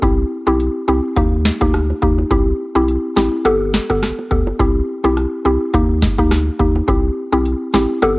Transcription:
0.02 sub bass C2, synth pluck C4 E4 G4, kick, closed hi-hat, high bongo
0.47 sub bass B1, synth pluck C4 E4 G4
0.60 closed hi-hat
0.88 sub bass C2, synth pluck C4 E4 G4, high bongo
1.16 sub bass D#2, synth pluck A#3 D#4 G4, kick, closed hi-hat, high bongo
1.45 snare
1.61 sub bass D2, synth pluck A#3 D#4 G4, kick, high bongo
1.74 cross-stick, closed hi-hat
1.90 high bongo
2.02 sub bass D#2, synth pluck A#3 D#4 G4, kick, low bongo
2.18 high bongo
2.31 sub bass C2, synth pluck C4 E4 G4, kick, closed hi-hat, high bongo
2.75 sub bass B1, synth pluck C4 E4 G4
2.88 closed hi-hat
3.16 sub bass A1, synth pluck C4 E4 G4, snare, high bongo
3.45 sub bass G1, synth pluck B3 G4 A4, closed hi-hat, high bongo
3.74 snare
3.90 sub bass G1, synth pluck B3 G4 A4, kick, high bongo
4.03 cross-stick, snare, closed hi-hat
4.19 high bongo
4.31 sub bass D2, synth pluck B3 G4 A4, kick, low bongo
4.47 high bongo
4.59 sub bass C2, synth pluck C4 E4 G4, kick, closed hi-hat, high bongo
5.04 sub bass B1, synth pluck C4 E4 G4, high bongo
5.17 cross-stick, closed hi-hat
5.45 sub bass C2, synth pluck C4 E4 G4, high bongo
5.74 sub bass D#2, synth pluck A#3 D#4 G4, kick, closed hi-hat, high bongo
6.02 kick, snare
6.18 sub bass D2, synth pluck A#3 D#4 G4, kick
6.31 cross-stick, snare, closed hi-hat
6.59 sub bass D#2, synth pluck A#3 D#4 G4, kick, low bongo
6.76 high bongo
6.88 sub bass C2, synth pluck C4 E4 G4, kick, closed hi-hat, high bongo
7.32 sub bass B1, synth pluck C4 E4 G4
7.46 closed hi-hat
7.74 sub bass A1, synth pluck C4 E4 G4, snare, high bongo
8.02 sub bass G1, synth pluck B3 G4 A4, closed hi-hat, high bongo

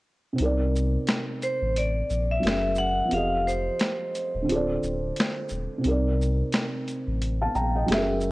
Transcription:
0.33 felt piano C3 C4
0.38 sub bass C2, felt piano D#4 A#4, closed hi-hat
0.45 felt piano D5
0.76 shaker
1.07 snare, closed hi-hat
1.42 vibraphone C5, closed hi-hat, shaker
1.62 sub bass A1
1.76 vibraphone D5, closed hi-hat
2.10 sub bass A#1, shaker
2.31 vibraphone E5
2.40 felt piano F#3 C#4 G#4, closed hi-hat
2.44 sub bass F#1, felt piano A#4 E5, snare
2.75 vibraphone F#5, shaker
3.05 felt piano F3 C4
3.11 sub bass F1, felt piano G4 A4, vibraphone F5, closed hi-hat
3.18 felt piano D#5
3.47 vibraphone C5, shaker
3.79 snare, closed hi-hat
4.15 closed hi-hat, shaker
4.35 sub bass D#1
4.42 felt piano D3 C4
4.49 sub bass D1, felt piano F4 A4, closed hi-hat
4.55 felt piano D5
4.83 sub bass D1, shaker
5.16 snare, closed hi-hat
5.49 sub bass D#1, shaker
5.78 felt piano C3 C4
5.84 sub bass C2, felt piano D#4 A#4, closed hi-hat
5.91 felt piano D5
6.21 shaker
6.52 snare, closed hi-hat
6.88 closed hi-hat, shaker
7.07 sub bass A1
7.22 closed hi-hat
7.42 felt piano F5 A5
7.55 sub bass A#1, felt piano G5 A#5, shaker
7.76 felt piano D#5 G5
7.86 sub bass F#1, felt piano F#3 C#4 G#4, closed hi-hat
7.91 felt piano A4 E5, snare
7.98 felt piano A#4
8.21 shaker

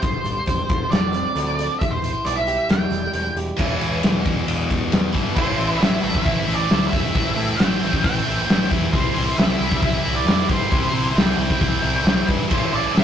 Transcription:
0.00 picked electric bass G1, steel-string acoustic guitar G2, lead electric guitar C5, kick, closed hi-hat
0.23 picked electric bass G1, steel-string acoustic guitar G3, closed hi-hat
0.46 picked electric bass E1, steel-string acoustic guitar C4, kick, closed hi-hat
0.69 picked electric bass F1, steel-string acoustic guitar F3, kick, closed hi-hat
0.90 picked electric bass F1, steel-string acoustic guitar D4, lead electric guitar D5, snare, closed hi-hat
1.13 steel-string acoustic guitar C4, closed hi-hat
1.35 picked electric bass D2, steel-string acoustic guitar D4, closed hi-hat
1.59 steel-string acoustic guitar A4, closed hi-hat
1.79 picked electric bass E1, steel-string acoustic guitar E2, lead electric guitar E5, kick, closed hi-hat
1.91 lead electric guitar C5
2.02 steel-string acoustic guitar E3, closed hi-hat
2.25 picked electric bass B1, steel-string acoustic guitar G3, lead electric guitar D5, closed hi-hat
2.36 lead electric guitar E5
2.47 steel-string acoustic guitar G4, closed hi-hat
2.69 picked electric bass E1, steel-string acoustic guitar E4, lead electric guitar G5, snare, closed hi-hat
2.90 picked electric bass E1, steel-string acoustic guitar G3, closed hi-hat
3.13 picked electric bass E1, steel-string acoustic guitar E4, closed hi-hat
3.35 picked electric bass E1, steel-string acoustic guitar G4, closed hi-hat
3.57 picked electric bass E1, distorted electric guitar E2 B2 E3, kick, crash
3.80 picked electric bass E1, ride
4.03 picked electric bass E1, snare, ride
4.25 picked electric bass E1, kick, ride
4.47 picked electric bass E1, ride
4.70 picked electric bass E1, kick, ride
4.91 picked electric bass E1, snare, ride
5.12 picked electric bass G1, distorted electric guitar E2 B2 E3, kick, ride
5.35 picked electric bass A1, distorted electric guitar A2 E3 A3 C4 E4, lead electric guitar C5, kick, crash
5.57 picked electric bass A1, distorted electric guitar A3 C4 E4, open hi-hat
5.70 lead electric guitar B4
5.78 picked electric bass A1, distorted electric guitar E3 A3 C4 E4, lead electric guitar E5, open hi-hat
5.83 snare
6.01 picked electric bass A1, distorted electric guitar A2 E3 A3 C4 E4, open hi-hat
6.15 kick
6.22 distorted electric guitar E3 A3, lead electric guitar E5, kick, open hi-hat
6.27 picked electric bass A1, distorted electric guitar C4 E4
6.47 picked electric bass A1, distorted electric guitar A3 C4 E4, open hi-hat
6.55 lead electric guitar D5
6.69 picked electric bass D2, distorted electric guitar A2 E3 A3 C4 E4, snare, open hi-hat
6.87 distorted electric guitar E4, lead electric guitar E5
6.92 picked electric bass E1, distorted electric guitar A3 C4, kick, open hi-hat
7.13 picked electric bass A1, distorted electric guitar A2 E3 A3 C4 E4, kick, open hi-hat
7.36 picked electric bass A2, distorted electric guitar A3 C4 E4, open hi-hat
7.56 picked electric bass A1, distorted electric guitar E3 A3 C4, lead electric guitar G5, snare, open hi-hat
7.61 distorted electric guitar E4
7.80 picked electric bass A1, distorted electric guitar A2 E3 A3 C4 E4, open hi-hat
7.93 kick
8.02 picked electric bass A1, distorted electric guitar E3 A3 C4 E4, lead electric guitar G5, kick, open hi-hat
8.24 picked electric bass A1, distorted electric guitar A3 C4 E4, open hi-hat
8.46 picked electric bass A1, distorted electric guitar A2 E3 A3 C4 E4, open hi-hat
8.50 snare
8.69 picked electric bass E2, distorted electric guitar A3 C4 E4, kick, open hi-hat
8.90 picked electric bass C2, distorted electric guitar C3 E3 G3 C4 E4, lead electric guitar C5, kick, open hi-hat
9.13 distorted electric guitar G3 C4 E4, open hi-hat
9.17 picked electric bass C2
9.35 picked electric bass C2, distorted electric guitar E3 G3 C4 E4, lead electric guitar E5, open hi-hat
9.39 snare
9.58 picked electric bass C2, distorted electric guitar C3 E3 G3 C4 E4, open hi-hat
9.71 kick
9.80 picked electric bass C2, distorted electric guitar E3 G3 C4 E4, lead electric guitar E5, kick, open hi-hat
10.03 picked electric bass C2, distorted electric guitar G3 C4 E4, open hi-hat
10.15 lead electric guitar D5
10.25 picked electric bass F2, distorted electric guitar C3 E3 G3 C4 E4, snare, open hi-hat
10.49 picked electric bass G1, distorted electric guitar G3 C4 E4, lead electric guitar C5, kick, open hi-hat
10.70 picked electric bass C2, distorted electric guitar C3 E3 G3 C4 E4, kick, open hi-hat
10.92 picked electric bass C3, distorted electric guitar G3 C4 E4, open hi-hat
11.15 picked electric bass C2, distorted electric guitar E3 G3 C4 E4, lead electric guitar G5, snare, open hi-hat
11.37 picked electric bass C2, distorted electric guitar C3 E3 G3 C4 E4, lead electric guitar G5, open hi-hat
11.50 kick
11.59 picked electric bass C2, distorted electric guitar E3 G3 C4 E4, kick, open hi-hat
11.81 picked electric bass C2, distorted electric guitar G3 C4 E4, open hi-hat
12.03 picked electric bass C2, distorted electric guitar C3 E3 G3 C4 E4, snare, open hi-hat
12.26 picked electric bass G2, distorted electric guitar G3 C4 E4, kick, open hi-hat
12.49 picked electric bass A1, distorted electric guitar A2 E3 A3 C4 E4, lead electric guitar C5, kick, crash
12.72 picked electric bass A1, distorted electric guitar A3 C4 E4, lead electric guitar D5, open hi-hat
12.94 picked electric bass A1, distorted electric guitar E3 A3 C4 E4, lead electric guitar E5, snare, open hi-hat

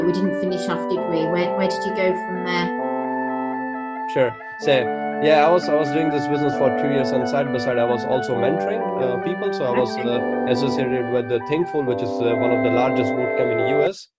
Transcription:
Already playing: french horn D4, clarinet G4, flute D5
0.02 oboe B4
0.25 oboe D5
0.49 french horn B3, oboe G5
0.74 oboe B5
0.95 bassoon C3, french horn A3, clarinet A4, oboe E5, flute A5
1.20 oboe A5
1.42 french horn G3, oboe E5
1.66 oboe A5
1.89 french horn A3, oboe E5
2.11 oboe A5
2.33 french horn B3, oboe E5
2.59 oboe A5
2.79 bassoon C3, french horn C4, oboe E5
3.05 oboe A5
3.28 oboe E5
3.53 oboe A5
3.74 oboe E5
3.96 oboe A5
4.20 oboe E5
4.41 oboe A5
4.61 bassoon D3, french horn A3, clarinet A4, oboe D5, flute F#5
4.86 oboe F#5
5.13 oboe A5
5.39 oboe F#5
5.62 french horn D4, oboe D5
5.87 oboe F#5
6.10 oboe A5
6.34 oboe F#5
6.52 bassoon A2, french horn B3, oboe D5
6.77 oboe F#5
7.00 oboe A5
7.22 oboe F#5
7.46 oboe D5
7.69 oboe F#5
7.89 french horn A3, oboe A5
8.14 oboe F#5
8.33 bassoon G2, french horn G3, clarinet G4, oboe D5, flute G5
8.58 oboe G5
8.79 french horn F#3, oboe B5
9.01 oboe G5
9.23 french horn G3, oboe D5
9.45 oboe G5
9.68 french horn A3, oboe B5
9.89 oboe G5
10.11 bassoon D2, french horn B3, oboe D5
10.33 oboe G5
10.55 oboe B5
10.77 oboe G5
10.98 oboe D5
11.18 oboe G5
11.41 oboe B5
11.62 oboe G5
11.87 bassoon G2, french horn C4
12.28 clarinet A4, oboe C5, flute E5
12.73 bassoon G2
13.15 french horn A4, clarinet A4, oboe C5, flute E5
13.59 bassoon G2, french horn G4

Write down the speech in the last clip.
We didn't finish off, did we? Where where did you go from there? Sure. So yeah, I was I was doing this business for two years, and side by side, I was also mentoring uh, people. So I was Okay. uh, associated with the Thinkful, which is uh, one of the largest bootcamp in the US.